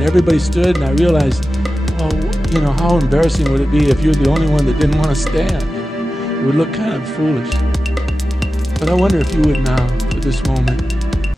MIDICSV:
0, 0, Header, 1, 4, 480
1, 0, Start_track
1, 0, Tempo, 451128
1, 320, Time_signature, 4, 2, 24, 8
1, 12064, End_track
2, 0, Start_track
2, 0, Title_t, "Ambient pad"
2, 0, Program_c, 0, 92
2, 0, Note_on_c, 0, 55, 76
2, 0, Note_on_c, 0, 63, 70
2, 0, Note_on_c, 0, 70, 70
2, 0, Note_on_c, 0, 74, 83
2, 278, Note_off_c, 0, 74, 0
2, 282, Note_off_c, 0, 70, 0
2, 301, Note_off_c, 0, 63, 0
2, 321, Note_on_c, 0, 64, 70
2, 321, Note_on_c, 0, 69, 71
2, 321, Note_on_c, 0, 72, 86
2, 2221, Note_off_c, 0, 69, 0
2, 2222, Note_off_c, 0, 64, 0
2, 2222, Note_off_c, 0, 72, 0
2, 2240, Note_on_c, 0, 64, 72
2, 2241, Note_on_c, 0, 66, 71
2, 2241, Note_on_c, 0, 74, 88
2, 4118, Note_off_c, 0, 55, 0
2, 4142, Note_off_c, 0, 66, 0
2, 4162, Note_on_c, 0, 58, 77
2, 4162, Note_on_c, 0, 67, 72
2, 6042, Note_off_c, 0, 64, 0
2, 6081, Note_on_c, 0, 63, 69
2, 7958, Note_off_c, 0, 74, 0
2, 7963, Note_off_c, 0, 58, 0
2, 7963, Note_off_c, 0, 67, 0
2, 7981, Note_off_c, 0, 63, 0
2, 8001, Note_on_c, 0, 64, 75
2, 8001, Note_on_c, 0, 67, 72
2, 8001, Note_on_c, 0, 72, 90
2, 8002, Note_on_c, 0, 57, 76
2, 9902, Note_off_c, 0, 57, 0
2, 9902, Note_off_c, 0, 67, 0
2, 9902, Note_off_c, 0, 72, 0
2, 9921, Note_on_c, 0, 55, 76
2, 9921, Note_on_c, 0, 66, 75
2, 9921, Note_on_c, 0, 74, 89
2, 11802, Note_off_c, 0, 64, 0
2, 11821, Note_off_c, 0, 55, 0
2, 11821, Note_off_c, 0, 66, 0
2, 12064, Note_off_c, 0, 74, 0
2, 12064, End_track
3, 0, Start_track
3, 0, Title_t, "Analog synth bass"
3, 0, Program_c, 1, 38
3, 0, Note_on_c, 1, 39, 81
3, 272, Note_off_c, 1, 39, 0
3, 320, Note_on_c, 1, 36, 95
3, 2193, Note_off_c, 1, 36, 0
3, 2241, Note_on_c, 1, 28, 96
3, 3393, Note_off_c, 1, 28, 0
3, 3442, Note_on_c, 1, 33, 104
3, 4113, Note_off_c, 1, 33, 0
3, 4161, Note_on_c, 1, 31, 97
3, 5073, Note_off_c, 1, 31, 0
3, 5121, Note_on_c, 1, 28, 90
3, 6033, Note_off_c, 1, 28, 0
3, 8001, Note_on_c, 1, 36, 97
3, 9873, Note_off_c, 1, 36, 0
3, 9921, Note_on_c, 1, 28, 97
3, 11073, Note_off_c, 1, 28, 0
3, 11121, Note_on_c, 1, 33, 106
3, 11793, Note_off_c, 1, 33, 0
3, 11841, Note_on_c, 1, 31, 99
3, 12064, Note_off_c, 1, 31, 0
3, 12064, End_track
4, 0, Start_track
4, 0, Title_t, "Drums"
4, 80, Note_on_c, 9, 42, 86
4, 187, Note_off_c, 9, 42, 0
4, 200, Note_on_c, 9, 36, 83
4, 307, Note_off_c, 9, 36, 0
4, 320, Note_on_c, 9, 36, 116
4, 320, Note_on_c, 9, 42, 50
4, 426, Note_off_c, 9, 42, 0
4, 427, Note_off_c, 9, 36, 0
4, 440, Note_on_c, 9, 42, 24
4, 546, Note_off_c, 9, 42, 0
4, 560, Note_on_c, 9, 42, 85
4, 667, Note_off_c, 9, 42, 0
4, 680, Note_on_c, 9, 36, 101
4, 681, Note_on_c, 9, 42, 50
4, 787, Note_off_c, 9, 36, 0
4, 787, Note_off_c, 9, 42, 0
4, 801, Note_on_c, 9, 37, 110
4, 801, Note_on_c, 9, 42, 48
4, 907, Note_off_c, 9, 37, 0
4, 907, Note_off_c, 9, 42, 0
4, 921, Note_on_c, 9, 42, 24
4, 1027, Note_off_c, 9, 42, 0
4, 1041, Note_on_c, 9, 42, 83
4, 1147, Note_off_c, 9, 42, 0
4, 1160, Note_on_c, 9, 42, 48
4, 1267, Note_off_c, 9, 42, 0
4, 1280, Note_on_c, 9, 36, 109
4, 1280, Note_on_c, 9, 42, 49
4, 1386, Note_off_c, 9, 42, 0
4, 1387, Note_off_c, 9, 36, 0
4, 1400, Note_on_c, 9, 36, 82
4, 1400, Note_on_c, 9, 42, 25
4, 1506, Note_off_c, 9, 42, 0
4, 1507, Note_off_c, 9, 36, 0
4, 1520, Note_on_c, 9, 42, 83
4, 1626, Note_off_c, 9, 42, 0
4, 1640, Note_on_c, 9, 42, 48
4, 1747, Note_off_c, 9, 42, 0
4, 1760, Note_on_c, 9, 37, 113
4, 1760, Note_on_c, 9, 42, 50
4, 1867, Note_off_c, 9, 37, 0
4, 1867, Note_off_c, 9, 42, 0
4, 1880, Note_on_c, 9, 42, 25
4, 1987, Note_off_c, 9, 42, 0
4, 2000, Note_on_c, 9, 42, 86
4, 2001, Note_on_c, 9, 36, 114
4, 2106, Note_off_c, 9, 42, 0
4, 2107, Note_off_c, 9, 36, 0
4, 2120, Note_on_c, 9, 42, 48
4, 2227, Note_off_c, 9, 42, 0
4, 2240, Note_on_c, 9, 42, 50
4, 2241, Note_on_c, 9, 36, 110
4, 2347, Note_off_c, 9, 36, 0
4, 2347, Note_off_c, 9, 42, 0
4, 2360, Note_on_c, 9, 42, 24
4, 2466, Note_off_c, 9, 42, 0
4, 2480, Note_on_c, 9, 42, 85
4, 2586, Note_off_c, 9, 42, 0
4, 2600, Note_on_c, 9, 42, 22
4, 2601, Note_on_c, 9, 36, 97
4, 2640, Note_off_c, 9, 42, 0
4, 2640, Note_on_c, 9, 42, 30
4, 2681, Note_off_c, 9, 42, 0
4, 2681, Note_on_c, 9, 42, 38
4, 2707, Note_off_c, 9, 36, 0
4, 2720, Note_off_c, 9, 42, 0
4, 2720, Note_on_c, 9, 37, 105
4, 2720, Note_on_c, 9, 42, 47
4, 2827, Note_off_c, 9, 37, 0
4, 2827, Note_off_c, 9, 42, 0
4, 2840, Note_on_c, 9, 42, 24
4, 2947, Note_off_c, 9, 42, 0
4, 2961, Note_on_c, 9, 42, 82
4, 3067, Note_off_c, 9, 42, 0
4, 3081, Note_on_c, 9, 42, 50
4, 3188, Note_off_c, 9, 42, 0
4, 3201, Note_on_c, 9, 42, 48
4, 3307, Note_off_c, 9, 42, 0
4, 3321, Note_on_c, 9, 42, 24
4, 3427, Note_off_c, 9, 42, 0
4, 3440, Note_on_c, 9, 42, 83
4, 3547, Note_off_c, 9, 42, 0
4, 3561, Note_on_c, 9, 36, 98
4, 3561, Note_on_c, 9, 42, 46
4, 3585, Note_off_c, 9, 42, 0
4, 3585, Note_on_c, 9, 42, 37
4, 3609, Note_off_c, 9, 42, 0
4, 3609, Note_on_c, 9, 42, 31
4, 3633, Note_off_c, 9, 42, 0
4, 3633, Note_on_c, 9, 42, 25
4, 3657, Note_off_c, 9, 42, 0
4, 3657, Note_on_c, 9, 42, 21
4, 3668, Note_off_c, 9, 36, 0
4, 3682, Note_off_c, 9, 42, 0
4, 3682, Note_on_c, 9, 37, 115
4, 3682, Note_on_c, 9, 42, 49
4, 3788, Note_off_c, 9, 37, 0
4, 3788, Note_off_c, 9, 42, 0
4, 3802, Note_on_c, 9, 42, 24
4, 3908, Note_off_c, 9, 42, 0
4, 4041, Note_on_c, 9, 36, 77
4, 4042, Note_on_c, 9, 42, 22
4, 4071, Note_off_c, 9, 42, 0
4, 4071, Note_on_c, 9, 42, 28
4, 4101, Note_off_c, 9, 42, 0
4, 4101, Note_on_c, 9, 42, 34
4, 4132, Note_off_c, 9, 42, 0
4, 4132, Note_on_c, 9, 42, 39
4, 4148, Note_off_c, 9, 36, 0
4, 4161, Note_on_c, 9, 36, 111
4, 4162, Note_off_c, 9, 42, 0
4, 4162, Note_on_c, 9, 42, 50
4, 4267, Note_off_c, 9, 36, 0
4, 4268, Note_off_c, 9, 42, 0
4, 4282, Note_on_c, 9, 42, 25
4, 4388, Note_off_c, 9, 42, 0
4, 4401, Note_on_c, 9, 42, 89
4, 4508, Note_off_c, 9, 42, 0
4, 4521, Note_on_c, 9, 36, 93
4, 4521, Note_on_c, 9, 42, 51
4, 4627, Note_off_c, 9, 36, 0
4, 4628, Note_off_c, 9, 42, 0
4, 4642, Note_on_c, 9, 37, 107
4, 4642, Note_on_c, 9, 42, 49
4, 4748, Note_off_c, 9, 37, 0
4, 4748, Note_off_c, 9, 42, 0
4, 4761, Note_on_c, 9, 42, 25
4, 4868, Note_off_c, 9, 42, 0
4, 4881, Note_on_c, 9, 42, 86
4, 4988, Note_off_c, 9, 42, 0
4, 5121, Note_on_c, 9, 36, 105
4, 5121, Note_on_c, 9, 42, 51
4, 5227, Note_off_c, 9, 36, 0
4, 5228, Note_off_c, 9, 42, 0
4, 5241, Note_on_c, 9, 36, 79
4, 5242, Note_on_c, 9, 42, 25
4, 5347, Note_off_c, 9, 36, 0
4, 5348, Note_off_c, 9, 42, 0
4, 5362, Note_on_c, 9, 42, 86
4, 5468, Note_off_c, 9, 42, 0
4, 5482, Note_on_c, 9, 42, 50
4, 5588, Note_off_c, 9, 42, 0
4, 5602, Note_on_c, 9, 37, 112
4, 5602, Note_on_c, 9, 42, 52
4, 5709, Note_off_c, 9, 37, 0
4, 5709, Note_off_c, 9, 42, 0
4, 5722, Note_on_c, 9, 42, 26
4, 5828, Note_off_c, 9, 42, 0
4, 5841, Note_on_c, 9, 36, 109
4, 5842, Note_on_c, 9, 42, 88
4, 5947, Note_off_c, 9, 36, 0
4, 5949, Note_off_c, 9, 42, 0
4, 5962, Note_on_c, 9, 42, 50
4, 6069, Note_off_c, 9, 42, 0
4, 8001, Note_on_c, 9, 42, 54
4, 8001, Note_on_c, 9, 75, 55
4, 8040, Note_off_c, 9, 42, 0
4, 8040, Note_on_c, 9, 42, 22
4, 8081, Note_off_c, 9, 42, 0
4, 8081, Note_on_c, 9, 42, 19
4, 8107, Note_off_c, 9, 75, 0
4, 8187, Note_off_c, 9, 42, 0
4, 8240, Note_on_c, 9, 42, 97
4, 8241, Note_on_c, 9, 36, 120
4, 8347, Note_off_c, 9, 36, 0
4, 8347, Note_off_c, 9, 42, 0
4, 8361, Note_on_c, 9, 42, 55
4, 8361, Note_on_c, 9, 75, 85
4, 8467, Note_off_c, 9, 42, 0
4, 8467, Note_off_c, 9, 75, 0
4, 8481, Note_on_c, 9, 37, 117
4, 8481, Note_on_c, 9, 42, 53
4, 8587, Note_off_c, 9, 37, 0
4, 8587, Note_off_c, 9, 42, 0
4, 8601, Note_on_c, 9, 36, 105
4, 8601, Note_on_c, 9, 42, 28
4, 8601, Note_on_c, 9, 75, 56
4, 8707, Note_off_c, 9, 36, 0
4, 8708, Note_off_c, 9, 42, 0
4, 8708, Note_off_c, 9, 75, 0
4, 8721, Note_on_c, 9, 42, 94
4, 8721, Note_on_c, 9, 69, 78
4, 8827, Note_off_c, 9, 42, 0
4, 8827, Note_off_c, 9, 69, 0
4, 8841, Note_on_c, 9, 42, 55
4, 8947, Note_off_c, 9, 42, 0
4, 8961, Note_on_c, 9, 36, 120
4, 8961, Note_on_c, 9, 42, 55
4, 8961, Note_on_c, 9, 75, 83
4, 9067, Note_off_c, 9, 42, 0
4, 9067, Note_off_c, 9, 75, 0
4, 9068, Note_off_c, 9, 36, 0
4, 9081, Note_on_c, 9, 42, 26
4, 9081, Note_on_c, 9, 69, 28
4, 9142, Note_off_c, 9, 42, 0
4, 9142, Note_on_c, 9, 42, 21
4, 9161, Note_off_c, 9, 69, 0
4, 9161, Note_on_c, 9, 69, 38
4, 9201, Note_off_c, 9, 42, 0
4, 9201, Note_on_c, 9, 42, 92
4, 9241, Note_off_c, 9, 69, 0
4, 9241, Note_on_c, 9, 69, 47
4, 9261, Note_off_c, 9, 42, 0
4, 9261, Note_on_c, 9, 42, 14
4, 9321, Note_off_c, 9, 42, 0
4, 9321, Note_on_c, 9, 36, 102
4, 9321, Note_on_c, 9, 42, 53
4, 9347, Note_off_c, 9, 69, 0
4, 9351, Note_off_c, 9, 42, 0
4, 9351, Note_on_c, 9, 42, 42
4, 9381, Note_off_c, 9, 42, 0
4, 9381, Note_on_c, 9, 42, 35
4, 9411, Note_off_c, 9, 42, 0
4, 9411, Note_on_c, 9, 42, 29
4, 9427, Note_off_c, 9, 36, 0
4, 9441, Note_off_c, 9, 42, 0
4, 9441, Note_on_c, 9, 37, 121
4, 9441, Note_on_c, 9, 42, 55
4, 9501, Note_off_c, 9, 42, 0
4, 9501, Note_on_c, 9, 42, 16
4, 9531, Note_off_c, 9, 42, 0
4, 9531, Note_on_c, 9, 42, 13
4, 9547, Note_off_c, 9, 37, 0
4, 9561, Note_off_c, 9, 42, 0
4, 9561, Note_on_c, 9, 42, 27
4, 9561, Note_on_c, 9, 75, 85
4, 9668, Note_off_c, 9, 42, 0
4, 9668, Note_off_c, 9, 75, 0
4, 9681, Note_on_c, 9, 36, 114
4, 9681, Note_on_c, 9, 42, 98
4, 9787, Note_off_c, 9, 42, 0
4, 9788, Note_off_c, 9, 36, 0
4, 9801, Note_on_c, 9, 42, 24
4, 9801, Note_on_c, 9, 75, 55
4, 9831, Note_off_c, 9, 42, 0
4, 9831, Note_on_c, 9, 42, 31
4, 9861, Note_off_c, 9, 42, 0
4, 9861, Note_on_c, 9, 42, 37
4, 9891, Note_off_c, 9, 42, 0
4, 9891, Note_on_c, 9, 42, 45
4, 9907, Note_off_c, 9, 75, 0
4, 9921, Note_off_c, 9, 42, 0
4, 9921, Note_on_c, 9, 42, 55
4, 10028, Note_off_c, 9, 42, 0
4, 10041, Note_on_c, 9, 36, 110
4, 10041, Note_on_c, 9, 42, 28
4, 10147, Note_off_c, 9, 42, 0
4, 10148, Note_off_c, 9, 36, 0
4, 10161, Note_on_c, 9, 75, 81
4, 10267, Note_off_c, 9, 75, 0
4, 10281, Note_on_c, 9, 42, 98
4, 10388, Note_off_c, 9, 42, 0
4, 10401, Note_on_c, 9, 36, 118
4, 10401, Note_on_c, 9, 37, 116
4, 10401, Note_on_c, 9, 42, 55
4, 10401, Note_on_c, 9, 75, 53
4, 10507, Note_off_c, 9, 37, 0
4, 10507, Note_off_c, 9, 42, 0
4, 10507, Note_off_c, 9, 75, 0
4, 10508, Note_off_c, 9, 36, 0
4, 10521, Note_on_c, 9, 42, 28
4, 10627, Note_off_c, 9, 42, 0
4, 10640, Note_on_c, 9, 42, 92
4, 10640, Note_on_c, 9, 69, 75
4, 10747, Note_off_c, 9, 42, 0
4, 10747, Note_off_c, 9, 69, 0
4, 10760, Note_on_c, 9, 42, 53
4, 10760, Note_on_c, 9, 75, 78
4, 10761, Note_on_c, 9, 36, 110
4, 10867, Note_off_c, 9, 42, 0
4, 10867, Note_off_c, 9, 75, 0
4, 10868, Note_off_c, 9, 36, 0
4, 10880, Note_on_c, 9, 42, 55
4, 10987, Note_off_c, 9, 42, 0
4, 11000, Note_on_c, 9, 42, 28
4, 11000, Note_on_c, 9, 75, 53
4, 11106, Note_off_c, 9, 42, 0
4, 11106, Note_off_c, 9, 75, 0
4, 11120, Note_on_c, 9, 42, 97
4, 11121, Note_on_c, 9, 36, 120
4, 11226, Note_off_c, 9, 42, 0
4, 11227, Note_off_c, 9, 36, 0
4, 11240, Note_on_c, 9, 42, 56
4, 11346, Note_off_c, 9, 42, 0
4, 11360, Note_on_c, 9, 37, 126
4, 11360, Note_on_c, 9, 42, 56
4, 11360, Note_on_c, 9, 75, 82
4, 11466, Note_off_c, 9, 37, 0
4, 11466, Note_off_c, 9, 42, 0
4, 11466, Note_off_c, 9, 75, 0
4, 11480, Note_on_c, 9, 42, 27
4, 11481, Note_on_c, 9, 36, 110
4, 11586, Note_off_c, 9, 42, 0
4, 11588, Note_off_c, 9, 36, 0
4, 11600, Note_on_c, 9, 42, 95
4, 11600, Note_on_c, 9, 75, 53
4, 11706, Note_off_c, 9, 42, 0
4, 11706, Note_off_c, 9, 75, 0
4, 11719, Note_on_c, 9, 42, 56
4, 11826, Note_off_c, 9, 42, 0
4, 11840, Note_on_c, 9, 42, 54
4, 11841, Note_on_c, 9, 36, 127
4, 11946, Note_off_c, 9, 42, 0
4, 11948, Note_off_c, 9, 36, 0
4, 11960, Note_on_c, 9, 42, 27
4, 11960, Note_on_c, 9, 75, 76
4, 12064, Note_off_c, 9, 42, 0
4, 12064, Note_off_c, 9, 75, 0
4, 12064, End_track
0, 0, End_of_file